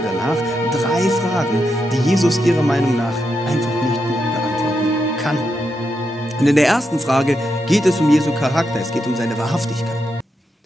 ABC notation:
X:1
M:3/4
L:1/8
Q:1/4=52
K:Bbm
V:1 name="Violin section"
g6 | =a6 | b6 |]
V:2 name="Violin section"
[Be]6 | [ce]6 | [df]6 |]
V:3 name="Viola section"
B3 A G2 | F2 E2 F z | B6 |]
V:4 name="Cello section" clef=bass
B,,6- | B,,6 | B,,6 |]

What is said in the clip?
danach, drei Fragen, die Jesus ihrer Meinung nach einfach nicht gut beantworten kann. Und in der ersten Frage geht es um Jesu Charakter, es geht um seine Wahrhaftigkeit.